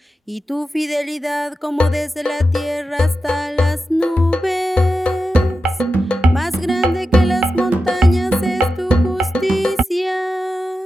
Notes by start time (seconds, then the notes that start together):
1.80 cowbell, djembe tone, djembe bass
2.11 djembe slap
2.26 cowbell
2.40 djembe slap, djembe tone, djembe bass
2.55 cowbell
2.99 cowbell, djembe tone, djembe bass
3.28 cowbell, djembe slap
3.58 cowbell, djembe tone, djembe bass
3.88 djembe slap
4.02 cowbell
4.17 djembe slap, djembe tone, djembe bass
4.32 cowbell, djembe slap
4.77 cowbell, djembe tone, djembe bass
5.06 cowbell, djembe slap
5.35 bombo low, cowbell, djembe slap, high conga, low conga, djembe bass
5.50 bombo rim, djembe slap, high conga
5.64 bombo rim, djembe tone
5.79 bombo rim, cowbell, djembe slap, high conga
5.94 bombo rim, djembe slap, low conga
6.09 cowbell, high conga
6.24 bombo rim, bombo low, djembe slap, high conga, djembe tone, djembe bass
6.40 djembe slap
6.54 djembe slap, low conga
6.69 bombo rim, high conga
6.84 bombo rim, cowbell, djembe slap, djembe tone
7.13 bombo low, cowbell, djembe slap, high conga, low conga, djembe bass
7.28 bombo rim, djembe slap
7.43 bombo rim, djembe tone
7.57 bombo rim, cowbell, high conga
7.72 bombo rim, djembe slap, low conga
7.87 cowbell, high conga
8.02 bombo rim, bombo low, djembe slap, high conga, djembe tone, djembe bass
8.18 djembe slap
8.31 cowbell, djembe slap, low conga
8.46 bombo rim, high conga
8.61 bombo rim, cowbell, djembe slap, djembe tone
8.90 bombo low, cowbell, djembe slap, high conga, low conga, djembe bass
9.05 bombo rim, djembe slap, high conga
9.20 bombo rim, djembe tone
9.35 bombo rim, cowbell, high conga
9.50 bombo rim, djembe slap, low conga
9.64 cowbell, high conga
9.79 bombo rim, bombo low, djembe slap, high conga, djembe tone, djembe bass